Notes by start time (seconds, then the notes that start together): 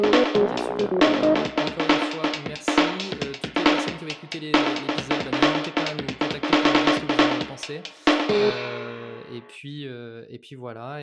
Already playing: G#3
0.03 G#1, snare
0.13 B3, snare, closed hi-hat
0.26 snare
0.35 B1 G#3, kick, closed hi-hat
0.57 closed hi-hat
0.79 D#1 G#3, closed hi-hat
0.91 F#3
1.01 D#4, snare, closed hi-hat
1.14 G#1, snare
1.23 D#4, closed hi-hat
1.35 D#2, snare
1.45 kick, closed hi-hat
1.58 snare
1.67 kick, closed hi-hat
1.80 snare
1.89 snare, closed hi-hat
2.02 snare
2.11 closed hi-hat
2.24 snare
2.34 closed hi-hat
2.46 kick
2.56 closed hi-hat
2.68 snare
2.78 snare, closed hi-hat
3.00 open hi-hat
3.12 kick
3.22 kick, closed hi-hat
3.34 closed hi-hat
3.44 kick, closed hi-hat
3.56 snare
3.66 snare, closed hi-hat
3.78 snare
3.88 kick, closed hi-hat
4.10 closed hi-hat
4.32 closed hi-hat
4.54 snare, closed hi-hat
4.66 snare
4.76 closed hi-hat
4.89 snare
4.98 kick, closed hi-hat
5.11 snare
5.20 kick, closed hi-hat
5.33 snare
5.42 snare, closed hi-hat
5.55 snare
5.64 closed hi-hat
5.77 snare
5.86 closed hi-hat
5.99 kick
6.09 kick, closed hi-hat
6.21 snare
6.31 kick, closed hi-hat
6.43 snare
6.53 snare, closed hi-hat
6.65 snare, closed hi-hat
6.75 snare, closed hi-hat
6.87 snare, closed hi-hat
6.97 kick, closed hi-hat
7.09 snare
7.19 snare, closed hi-hat
7.31 snare
7.41 kick, closed hi-hat
7.63 closed hi-hat
7.85 closed hi-hat
8.07 snare, closed hi-hat
8.20 snare
8.29 G#1 G#3, kick, crash